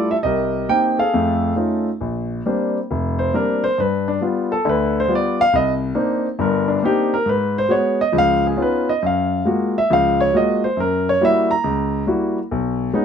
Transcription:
Already playing: G3 A3 E4 F4 G4 A4
0.11 E5
0.23 C2 G4 A#4 D#5
0.69 A#3 C4 D#4 G5
0.99 G#4 A4 F5
1.13 F2 A3
1.56 A3 C#4 D#4 F4
2.01 A#1
2.46 G3 A#3 C4 D4
2.91 F1
3.19 C5
3.33 G3 A#3 C4 D4 A#4
3.64 C5
3.78 G2 B4
4.08 D4
4.21 G3 B3 F4
4.52 A4
4.65 D2 D3
4.69 B4
5.00 C5
5.08 G3 B3 F4
5.15 D5
5.41 F5
5.53 C2 D#5
5.95 A#3 C4 D4 D#4
6.39 G1 G2 A#4
6.68 D4
6.83 A#3 C4 D4 D#4 G4
7.14 A#4
7.26 G#2 B4
7.58 C5
7.69 G#3 B3 F#4 C#5
8.01 D#5
8.12 C#2 F3
8.18 F5
8.47 G#4
8.57 B3 C#4 D#4 F4
8.62 B4
8.89 D#5
9.02 F#2
9.06 F5
9.45 G#3 A#3 F4 F#4
9.78 E5
9.90 C#2 F3 F5
10.21 C#5
10.34 G#3 A#3 F4 F#4 D#5
10.64 C5
10.77 F#2 A#4
11.09 C#5
11.21 G3 A#3 E4 F#4 E5
11.51 A#5
11.64 C#2
12.06 G3 A#3 E4 F#4
12.51 B1
12.94 G#3 B3 C#4 D#4

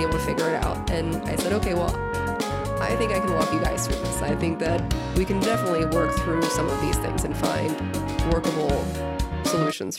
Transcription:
Already playing: G#3 B3 D#4 F4 F#4 B4
0.00 G#3 C#4 F#4 B4
0.12 C#2 G#3 C#4 F#4 B4, kick, closed hi-hat
0.24 G#3 B3 D#4 F4, muted clean electric guitar stroke, closed hi-hat
0.32 F#4
0.38 A#4, snare
0.50 muted clean electric guitar stroke
0.59 F1 G#3 C#4 G4, kick
0.63 F#4 G#4 B4, closed hi-hat
0.74 muted clean electric guitar stroke, closed hi-hat
0.87 F#1 G#3 A#3 C#4 F4 A#4, kick, closed hi-hat
1.12 G#3 A#3 C#4 F4, muted clean electric guitar stroke, closed hi-hat
1.25 F#1 G#3 C#4 F4 A#4, closed hi-hat
1.37 G#3 A#3 C#4 F#4 F5, muted clean electric guitar stroke, snare
1.50 F#2, muted clean electric guitar stroke, closed hi-hat
1.62 G#3 C#4 F4 C#5, kick, closed hi-hat
1.75 F#1, muted clean electric guitar stroke, closed hi-hat
1.87 F#1 A#4, muted clean electric guitar stroke, kick, closed hi-hat
2.00 muted clean electric guitar stroke
2.13 F1 G#3 C#4 F4 A#4, closed hi-hat
2.26 G#3 A#3 C#4 F4, muted clean electric guitar stroke, closed hi-hat
2.39 G#4, muted clean electric guitar stroke, snare
2.50 F#1 G#3 C#4 F4 C#5
2.64 G#1 C#5, muted clean electric guitar stroke, closed hi-hat
2.76 A1, muted clean electric guitar stroke, closed hi-hat
2.89 A#1 G#3 A#3 C#4 F4 A#4, closed hi-hat
3.02 closed hi-hat
3.14 G#3 A#3 C#4 F4, muted clean electric guitar stroke, closed hi-hat
3.27 A#1 G#3 C#4 F4 A#4, closed hi-hat
3.39 G#3 A#3 C#4 E4, muted clean electric guitar stroke, snare
3.46 F4
3.53 A#2, muted clean electric guitar stroke
3.64 G#3 C#4 F4 A#4, kick, closed hi-hat
3.77 A#2 G#3 C#4 F4 A#4, closed hi-hat
3.90 muted clean electric guitar stroke, kick, snare
4.02 A#1 G#3 C#4 F4 A#4, snare
4.15 B1 G#3 C#4 F4 A#4
4.27 A#1 G#3 A#3 C#4 F4, muted clean electric guitar stroke, high tom
4.41 F2, mid tom
4.53 muted clean electric guitar stroke
4.65 A1 G#3 C#4 F4 A#4, floor tom
4.78 A#1, muted clean electric guitar stroke, floor tom
4.91 B1 F#3 A#3 C#4 D#4 A#4, kick, crash
5.16 muted clean electric guitar stroke, kick, closed hi-hat
5.28 B1 F#3 C#4 D#4 A#4
5.41 F#3 A#3 C#4 D#4 D#5, muted clean electric guitar stroke, snare, closed hi-hat
5.54 B2, muted clean electric guitar stroke
5.66 F#3 C#4 D#4 B4, closed hi-hat
5.79 B1, muted clean electric guitar stroke
5.91 B1 F#3 A#3 C#4 D4 C#5, muted clean electric guitar stroke, closed hi-hat
5.98 D#4
6.06 muted clean electric guitar stroke
6.17 A#1 F#3 C#4 D#4 F#4 A#4 C#5, kick, closed hi-hat
6.31 B4, muted clean electric guitar stroke
6.42 F#3 A#3 C#4 D#4 F#4 A#4 C#5, muted clean electric guitar stroke, snare, closed hi-hat
6.54 B1 F#3 C#4 D#4 B4
6.67 F#1 G#4, muted clean electric guitar stroke, open hi-hat
6.80 G1, muted clean electric guitar stroke
6.93 G#1 F#3 A#3 C#4 D#4 G#4, kick, closed hi-hat
7.18 muted clean electric guitar stroke, kick, closed hi-hat
7.30 G#1 F#3 C#4 D#4 G#4
7.43 F#3 A#3 C#4 D#4, muted clean electric guitar stroke, snare, closed hi-hat
7.55 G#2, muted clean electric guitar stroke
7.68 F#3 C#4 D#4 G#4, closed hi-hat
7.80 F#2 F#3 C#4 D#4 G#4
7.93 F#1 F#3 A#3 C#4 D#4, muted clean electric guitar stroke, closed hi-hat
8.06 F#3 C#4 D#4 G#4, snare
8.18 G#1 F#3 C#4 D#4 F#4 G#4 C#5, kick, closed hi-hat
8.31 muted clean electric guitar stroke, kick
8.43 F#3 A#3 C#4 D#4 F#4 G#4 C#5, snare, closed hi-hat
8.56 muted clean electric guitar stroke, snare
8.68 D#2 F#3 A#3 C#4 F4 A#4, kick, open hi-hat
8.82 muted clean electric guitar stroke
8.94 D#3 F#3 C#4 F4 A#4, closed hi-hat
9.19 muted clean electric guitar stroke, kick, closed hi-hat
9.31 D#2 F#3 C#4 F4 A#4
9.44 F#3 A#3 C#4 F4 D#5, muted clean electric guitar stroke, muted fingered electric bass stroke, snare, closed hi-hat
9.56 D#3, muted clean electric guitar stroke
9.69 F#3 C#4 F4 C#5, closed hi-hat

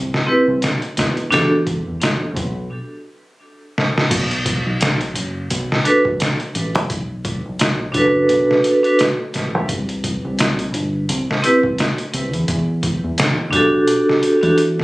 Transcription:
Already playing: C2
0.14 snare
0.26 C4 E4 G4 B4
0.48 C2
0.62 snare, closed hi-hat
0.82 closed hi-hat
0.97 E2, snare, closed hi-hat
1.17 closed hi-hat
1.30 E2 D4 F#4 G4 A4, snare, closed hi-hat
1.67 kick, closed hi-hat
1.88 E2
2.02 snare, closed hi-hat
2.36 B1, kick, closed hi-hat
3.78 snare
3.98 snare
4.11 B1, kick, closed hi-hat, crash
4.31 closed hi-hat
4.46 kick, closed hi-hat
4.66 B1
4.81 snare, closed hi-hat
5.01 closed hi-hat
5.15 F#1, closed hi-hat
5.50 B1, closed hi-hat
5.72 snare
5.85 D4 F#4 A4 B4, closed hi-hat
6.05 kick
6.20 snare, closed hi-hat
6.40 closed hi-hat
6.55 A1, closed hi-hat
6.75 E2, closed hi-hat
6.90 B1, kick, closed hi-hat
7.25 kick, closed hi-hat
7.45 B1
7.59 snare, closed hi-hat
7.92 F#1 D4 F#4, kick, closed hi-hat
7.96 A4 B4
8.29 B1, closed hi-hat
8.51 snare
8.64 closed hi-hat
8.83 D4 F#4 A4 B4, closed hi-hat
8.99 snare, closed hi-hat
9.34 A1, snare, closed hi-hat
9.55 E2
9.69 C2, kick, closed hi-hat
9.89 closed hi-hat
10.04 kick, closed hi-hat
10.25 C2
10.39 snare, closed hi-hat
10.59 closed hi-hat
10.74 G1, closed hi-hat
11.09 C2, closed hi-hat
11.31 snare
11.42 C4 E4 G4 B4, closed hi-hat
11.63 kick
11.78 snare, closed hi-hat
11.98 closed hi-hat
12.14 C2, closed hi-hat
12.33 E2, closed hi-hat
12.48 E2, kick, closed hi-hat
12.83 kick, closed hi-hat
13.04 E2
13.18 snare, closed hi-hat
13.51 B1 D4 F#4 G4, kick, closed hi-hat
13.56 A4
13.88 closed hi-hat
14.09 snare
14.23 closed hi-hat
14.41 E2 D4 F#4 G4 A4, closed hi-hat
14.58 closed hi-hat
14.79 snare

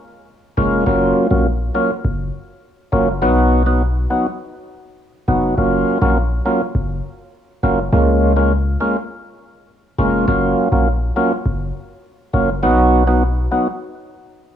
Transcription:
0.57 F1 G#3 A#3 C#4 F4
0.86 F#1 F#3 A#3 C#4 F4
1.31 A#1 F#3 A#3 C#4 F4
1.75 F#3 A#3 C#4 F4
2.05 F#1
2.92 F#1 F#3 A#3 C#4 F4
3.22 B1 F#3 B3 D#4 F#4
3.66 F#3 B3 D#4 F#4
4.10 F#3 B3 D#4 F#4
5.28 F1 F#3 B3 D#4 F#4
5.57 F#1 F#3 A#3 C#4 F4
6.01 A#1 F#3 A#3 C#4 F4
6.46 F#3 A#3 C#4 F4
6.75 F#1
7.63 F#1 F#3 A#3 C#4 F4
7.93 C#2 G#3 A#3 C#4 F4
8.37 G#3 A#3 C#4 F4
8.81 G#3 A#3 C#4 F4
9.98 F1 G#3 A#3 C#4 F4
10.28 F#1 F#3 A#3 C#4 F4
10.72 A#1 F#3 A#3 C#4 F4
11.16 F#3 A#3 C#4 F4
11.46 F#1
12.34 F#1 F#3 A#3 C#4 F4
12.63 B1 F#3 B3 D#4 F#4
13.07 F#3 B3 D#4 F#4
13.51 F#3 B3 D#4 F#4

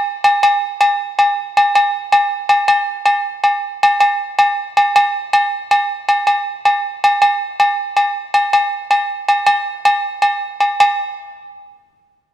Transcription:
0.24 low agogo
0.43 low agogo
0.81 low agogo
1.19 low agogo
1.57 low agogo
1.75 low agogo
2.12 low agogo
2.49 low agogo
2.68 low agogo
3.06 low agogo
3.44 low agogo
3.83 low agogo
4.00 low agogo
4.39 low agogo
4.77 low agogo
4.96 low agogo
5.33 low agogo
5.71 low agogo
6.09 low agogo
6.27 low agogo
6.65 low agogo
7.04 low agogo
7.22 low agogo
7.60 low agogo
7.97 low agogo
8.34 low agogo
8.53 low agogo
8.91 low agogo
9.28 low agogo
9.46 low agogo
9.85 low agogo
10.22 low agogo
10.60 low agogo
10.80 low agogo

